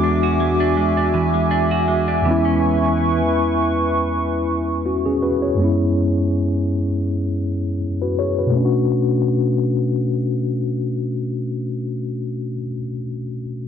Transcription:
Already playing: E2 E3 G#3 B3 D4 F#4 E5 G#5 D6
0.03 D4
0.23 F#4
0.40 G#3
0.60 D4
0.77 G#3
0.97 D4
1.14 E3
1.34 G#3
1.51 D4
1.71 F#4
1.88 G#3
2.08 D4
2.21 E2 E3 G#3 E4 B4 C#6
2.26 B3 C#4
2.31 E4
2.45 C#4
4.86 C#4 F#4
5.05 C#4 G#4
5.22 F#4 B4
5.42 G#4 C#5
5.55 F#2 G#3
5.59 B3 C#4
5.64 E4
8.02 F#4 B4
8.19 G#4 C#5
8.39 F#4 B4
8.46 B2
8.51 A3
8.56 C#4
8.60 D4
8.65 F#4

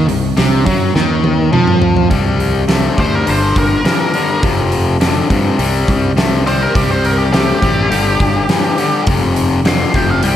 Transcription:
0.08 C2 C3, open hi-hat
0.37 C2 C3, snare, open hi-hat
0.66 F#2 F#3, kick, open hi-hat
0.95 D#2 D#3, snare
1.24 high tom
1.52 F2 F3, mid tom
1.67 mid tom
1.82 floor tom
1.97 floor tom
2.10 C2 C3 G3, kick, open hi-hat
2.40 open hi-hat
2.68 C3 A3, snare, open hi-hat
2.97 D2 C3 G3 C5, kick, open hi-hat
3.15 A#4
3.26 G1 G2 D3, open hi-hat
3.30 C5
3.56 G1 A#4, kick, open hi-hat
3.84 G2 E3, snare, open hi-hat
4.14 G2 D3, open hi-hat
4.43 F1 F2 C3, kick, open hi-hat
4.72 open hi-hat
5.00 F2 D3, snare, open hi-hat
5.29 F2 G2 C3, kick, open hi-hat
5.58 C2 C3 G3, open hi-hat
5.88 C2, kick, open hi-hat
6.17 C3 A3, snare, open hi-hat
6.46 C3 G3 C5, open hi-hat
6.62 A#4
6.75 C2 C3 G3 G4, kick, open hi-hat
6.91 C5
7.05 A#4, open hi-hat
7.18 G4
7.32 C3 A3 G4, snare, open hi-hat
7.62 A1 C3 G3, kick, open hi-hat
7.90 G1 G2 D3, open hi-hat
8.20 G1, kick, open hi-hat
8.49 G2 E3, snare, open hi-hat
8.77 G2 D3, open hi-hat
9.07 F1 F2 C3, kick, open hi-hat
9.36 open hi-hat
9.65 F2 D3 C6, snare, open hi-hat
9.94 F1 F2 C3 G5, kick, open hi-hat
10.10 F5
10.23 C2 C3 G3 G5, open hi-hat

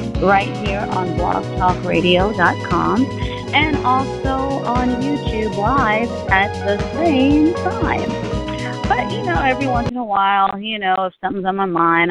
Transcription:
Already playing: G#3 A#3 C#4 F4 G#4 C#5 F5
0.03 muted clean electric guitar stroke, closed hi-hat
0.14 B1 D#3 G#3 B3 C#4 D#4 F#4 G#4 C#5 F#5, kick, crash, muted conga, low conga
0.29 B1, muted clean electric guitar stroke, closed hi-hat
0.40 B2 B4, muted clean electric guitar stroke, closed hi-hat
0.54 D#4 G#4 C#5, closed hi-hat
0.66 B1, kick, snare, clap
0.80 G#4, muted clean electric guitar stroke, closed hi-hat, muted conga, high conga
0.91 B2 D#4 F#4 G#4 C#5, closed hi-hat, low conga
1.05 B2, muted clean electric guitar stroke, closed hi-hat, high conga
1.17 B1 G#4, muted clean electric guitar stroke, kick, closed hi-hat, muted conga
1.31 B4, closed hi-hat, muted conga
1.42 B2 D#4 G#4 C#5, closed hi-hat
1.57 D#4 G#4 C#5, kick, closed hi-hat, high conga
1.68 B2, kick, snare, clap, high conga
1.82 muted clean electric guitar stroke, closed hi-hat, muted conga
1.93 G#1 F#3 G#3 B3 C#4 F#4 B4 C#5 B5, snare, open hi-hat, high conga, low conga
2.08 muted clean electric guitar stroke, closed hi-hat
2.19 F#4 G#4 B4 C#5, kick, closed hi-hat, muted conga, low conga
2.33 G#1, muted clean electric guitar stroke, closed hi-hat, muted conga
2.45 G#2, muted clean electric guitar stroke, closed hi-hat
2.60 F#4 B4 C#5, closed hi-hat
2.70 G#1 F#3 A#3 B3 C#4, kick, snare, clap, muted conga
2.84 muted clean electric guitar stroke, closed hi-hat, muted conga, high conga
2.96 G#2 F#4 B4 C#5, closed hi-hat, low conga
3.10 G#2, muted clean electric guitar stroke, closed hi-hat, high conga
3.21 G#1, muted clean electric guitar stroke, kick, closed hi-hat, muted conga
3.35 muted clean electric guitar stroke, closed hi-hat, muted conga
3.46 G#2 F#4 G#4 B4 C#5 G#5, closed hi-hat
3.59 F#4 G#4 B4 C#5, kick, closed hi-hat, high conga
3.71 G#2 F#4 B4 C#5, kick, snare, clap, high conga
3.86 G#4, muted clean electric guitar stroke, closed hi-hat
3.98 B1 B4, muted clean electric guitar stroke, open hi-hat, high conga, low conga
4.11 F#4 B4 C#5, closed hi-hat
4.22 C#2 C#3 D#4 F#4 A#4 B4 D#5 A#5, kick, closed hi-hat, muted conga, low conga
4.37 C#2 B4, muted clean electric guitar stroke, closed hi-hat, muted conga
4.48 C#3 F#3 B3 D#4 C#5, muted clean electric guitar stroke, closed hi-hat
4.62 F#4 B4 D#5, closed hi-hat
4.75 C#2, kick, snare, clap, muted conga
4.88 F#5, muted clean electric guitar stroke, closed hi-hat, high conga
5.00 C#3 F#4 B4 D#5, closed hi-hat, low conga
5.14 C#3, muted clean electric guitar stroke, closed hi-hat, high conga
5.25 C#2, muted clean electric guitar stroke, kick, closed hi-hat, muted conga
5.39 muted clean electric guitar stroke, closed hi-hat, muted conga
5.49 C#3 F#4 B4 D#5, closed hi-hat
5.65 F#4 B4, kick, closed hi-hat, high conga
5.76 C#3 F#4 B4 D#5, kick, snare, clap, high conga
5.90 C#5, muted clean electric guitar stroke, closed hi-hat, muted conga
6.01 F1, muted clean electric guitar stroke, open hi-hat, high conga, low conga
6.10 D#5
6.15 F#4 B4 D#5, closed hi-hat
6.26 F#1 F#3 D#4 G#4 A#4 D#5 F#5 G#5, kick, closed hi-hat, muted conga, low conga
6.41 F#1 G#5, muted clean electric guitar stroke, closed hi-hat, muted conga
6.52 F#2, muted clean electric guitar stroke, closed hi-hat
6.61 F#5
6.67 G#4 A#4 D#5, closed hi-hat
6.78 F#1 D#5, kick, snare, clap, muted conga
6.93 C#5, muted clean electric guitar stroke, closed hi-hat, muted conga, high conga
7.04 F#2 G#3 A#3 D#4 G#4 A#4 D#5, closed hi-hat, low conga
7.12 A#4
7.19 F#2, muted clean electric guitar stroke, closed hi-hat, high conga
7.30 F#1, muted clean electric guitar stroke, kick, closed hi-hat, muted conga
7.46 closed hi-hat
7.55 F#2 G#4 A#4 C#5 D#5, closed hi-hat
7.69 G#4 A#4 D#5, closed hi-hat, high conga
7.81 F#2 G#4 A#4 D#5 A#5, kick, snare, muted conga, high conga
7.96 D#5, muted clean electric guitar stroke, snare
8.06 A#1, muted clean electric guitar stroke, snare, high conga, low conga
8.20 G#4 A#4 D#5, snare
8.31 B1 G#3 B3 C#4 D#4 G#4 B4 C#5 D#5 B5, kick, closed hi-hat, muted conga, low conga
8.46 B1, muted clean electric guitar stroke, closed hi-hat
8.57 B2, muted clean electric guitar stroke, closed hi-hat
8.66 F#5
8.71 D#4 G#4 C#5, closed hi-hat
8.84 B1, kick, snare, clap
8.98 G#5, muted clean electric guitar stroke, closed hi-hat, high conga
9.09 B2 D#4 G#4 C#5, closed hi-hat, low conga
9.23 B2, muted clean electric guitar stroke, closed hi-hat, high conga
9.34 B1 G#5, muted clean electric guitar stroke, kick, closed hi-hat, muted conga
9.49 D#5, muted clean electric guitar stroke, closed hi-hat, muted conga
9.60 B2 D#4 G#4 C#5 G#5, closed hi-hat
9.68 C#5
9.75 D#4 G#4 C#5, kick, closed hi-hat, high conga
9.85 B2 D#4 B4, muted conga, high conga

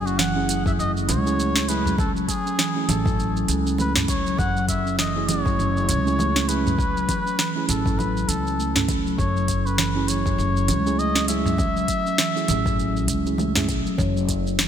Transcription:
Already playing: F#1 A3 C#4 E4 F#4
0.06 C#4 F#4, shaker
0.19 E3 F#5, snare, low conga, shaker
0.35 A3 C#4 E4 G#4
0.49 F#3, closed hi-hat, shaker
0.65 F#3 A3 C#4 E4 G#4 E5, kick, udu, shaker
0.79 F#1 F#3 D#5, shaker
0.96 F#3, shaker
1.09 C#2 C#4 C#5, closed hi-hat, low conga, shaker
1.25 A3 C#4 E4 G#4, shaker
1.39 A3, shaker
1.56 C#4, snare
1.68 F#3 A3 C#4 E4 G#4 B4, closed hi-hat, shaker
1.86 F#3, udu, shaker
1.98 F#3 A4, kick, low conga, shaker
2.16 F#3, shaker
2.28 F#3 G#4, kick, closed hi-hat, shaker
2.46 C#4, shaker
2.58 E3, snare, shaker
2.75 A3 C#4 E4 G#4
2.89 A1 F#3 A4, closed hi-hat, low conga, shaker
3.04 F#3 A3 C#4 E4 A4, kick, udu, shaker
3.18 F#3, shaker
3.36 F#3, shaker
3.48 C#2 C#4, closed hi-hat, shaker
3.66 C#4, shaker
3.78 A3 B4, low conga, shaker
3.96 snare, udu
4.08 F#3 C#5, kick, closed hi-hat, shaker
4.26 F#3, shaker
4.38 F#1 F#5, kick, low conga, shaker
4.56 F#3, shaker
4.69 E5, kick, closed hi-hat, shaker
4.86 C#4, shaker
4.99 E3 D#5, snare, shaker
5.15 A3 C#4 E4 G#4
5.28 F#3 C#5, closed hi-hat, low conga, shaker
5.45 F#3 A3 C#4 E4 G#4, kick, udu, shaker
5.59 F#1 F#3, shaker
5.76 F#3, shaker
5.89 C#2 C#4, closed hi-hat, shaker
6.05 A3 C#4 E4 G#4, shaker
6.19 A3, low conga, shaker
6.36 C#4, snare
6.47 F#3 A3 C#4 E4 G#4 B4, closed hi-hat, shaker
6.66 F#3, udu, shaker
6.79 kick, shaker
6.96 F#3, shaker
7.09 kick, closed hi-hat, low conga, shaker
7.26 C#4, shaker
7.38 E3, snare, shaker
7.55 A3 C#4 E4 G#4
7.69 A1 F#3 A4, closed hi-hat, shaker
7.84 F#3 A3 C#4 E4, kick, udu, shaker
7.88 A4
7.98 F#3 B4, low conga, shaker
8.16 F#3, shaker
8.28 C#2 C#4 A4, closed hi-hat, shaker
8.46 C#4, shaker
8.59 A3, shaker
8.76 C#4, snare, udu
8.88 F#3, kick, closed hi-hat, low conga, shaker
9.06 F#3, shaker
9.18 F#1 F#3 C#5, kick, shaker
9.36 F#3, shaker
9.48 F#3, kick, closed hi-hat, shaker
9.65 C#4 B4, shaker
9.78 E3, snare, low conga, shaker
9.95 A3 C#4 E4 G#4
10.08 F#3 C#5, closed hi-hat, shaker
10.25 F#3 A3 C#4 E4 G#4, kick, udu, shaker
10.38 F#1 F#3, shaker
10.56 F#3, shaker
10.68 C#2 C#4, closed hi-hat, low conga, shaker
10.85 A3 C#4 E4 G#4, shaker
10.99 A3 D#5, shaker
11.15 C#4, snare
11.28 F#3 A3 C#4 E4 G#4 E5, closed hi-hat, shaker
11.46 F#3, udu, shaker
11.58 F#3, kick, low conga, shaker
11.76 F#3, shaker
11.88 F#3, kick, closed hi-hat, shaker
12.06 C#4, shaker
12.18 E3, snare, shaker
12.35 A3 C#4 E4 G#4, shaker
12.48 A1 F#3, closed hi-hat, low conga, shaker
12.65 F#3 A3 C#4 E4 G#4, kick, udu, shaker
12.79 F#3, shaker
12.96 F#3, shaker
13.08 C#2 C#4, kick, closed hi-hat, shaker
13.25 A3 C#4 E4 G#4, shaker
13.38 A3, low conga, shaker
13.55 A3 C#4 E4 G#4, snare, udu
13.69 B1 F#3, kick, closed hi-hat, shaker
13.86 F#3, shaker
13.98 F#1 F#3 C#5, kick, low conga, shaker
14.16 F#3, shaker
14.28 F#3, kick, closed hi-hat, shaker
14.46 C#4, shaker
14.59 E3, snare, shaker

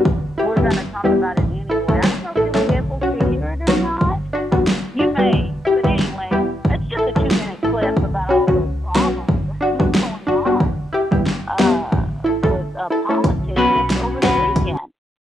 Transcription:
0.05 E1, kick
0.38 E4 G4
0.56 F#1 G3 B3 E4 G4, kick
0.71 snare
1.04 E1 G3 B3 E4 G4
1.37 A1, kick
1.69 E4 A4
1.88 A3 C#4 E4 A4, kick
2.03 cross-stick, snare
2.35 A1 E4 A4
2.54 A3 C#4 E4 A4, snare
2.69 B1, kick
3.01 C#4 F#4
3.20 C#2 F#3 B3 C#4 F#4, kick
3.67 B1 F#3 B3 C#4 F#4, snare
4.01 G1, kick
4.33 D4 F#4
4.52 G3 B3 D4 F#4, kick
4.67 snare
4.99 F#1 D4 F#4
5.18 G3 B3 D4 F#4
5.33 E1, kick
5.65 E4 G4
5.83 F#1 G3 B3 E4 G4, kick
5.99 snare
6.31 E1 G3 B3 E4 G4
6.65 A1, kick
6.97 E4 A4
7.15 A3 C#4 E4 A4, kick
7.31 snare
7.63 A1 E4 A4
7.81 A3 C#4 E4 A4
7.97 B1, kick
8.29 C#4 F#4
8.47 C#2 F#3 B3 C#4 F#4, kick
8.95 B1 F#3 B3 C#4 F#4, snare
9.29 G1, kick
9.61 D4 F#4
9.79 G3 B3 D4 F#4, kick
9.95 snare
10.27 F#1 D4 F#4
10.45 G3 B3 D4 F#4
10.60 E1, kick
10.93 E4 G4
11.11 F#1 G3 B3 E4 G4, kick
11.26 snare
11.58 E1 G3 B3 E4 G4, snare
11.92 A1, kick
12.24 E4 A4
12.43 A3 C#4 E4 A4, kick
12.90 E4 A4
13.09 A3 C#4 E4 A4
13.24 B1 B3 C#4 F#4, kick, closed hi-hat
13.56 F#3 B3 C#4 F#4 B4
13.76 B1
13.90 snare, closed hi-hat
14.22 B1 F#3 B3 C#4 F#4 B4, kick, snare
14.56 G1 G3 D4 B4, kick, closed hi-hat

